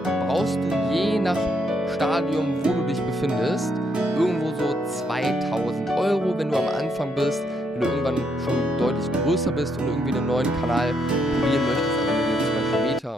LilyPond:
<<
  \new Staff \with { instrumentName = "Felt piano" } { \time 4/4 \key e \mixolydian \tempo 4 = 92 <cis'' fis''>4 <cis'' e''>4 <cis'' e''>8 <b' d''>8 <a' cis''>4 | <fis' b'>4 <fis' a'>4. r8 <fis' b'>4 | <d'' fis''>4 <d'' fis''>4 <cis'' e''>4 <a' d''>4 | <gis' cis''>4 <gis' cis''>4 <b' d''>4. r8 |
r4. cis''8 <d' b'>8 <a' b' d''>4 <a' b' e''>8 | }
  \new Staff \with { instrumentName = "Felt piano" } { \clef bass \time 4/4 \key e \mixolydian fis,8 cis8 a8 e'8 a4 cis'4 | b,8 fis8 a8 dis'8 a4 dis'4 | d8 a8 fis'8 a8 fis'4 a4 | e,8 b,8 e8 gis8 e,8 b,8 d8 gis8 |
e,8 b,8 d4 b8 a8 b,4 | }
  \new Staff \with { instrumentName = "Cello" } { \time 4/4 \key e \mixolydian r1 | r1 | r1 | r1 |
e'1 | }
  \new Staff \with { instrumentName = "Steel-string acoustic guitar" } { \time 4/4 \key e \mixolydian e8 a8 cis'4 <a a'>4 a8 cis'8 | fis8 a8 dis'4 <a dis' fis'>4 a8 dis'8 | fis8 a4. <a fis'>4 a4 | e8 b8 cis'4 b4 b8 d'8 |
e8 b8 <b d' a'>4 d'4 <b d' a'>4 | }
>>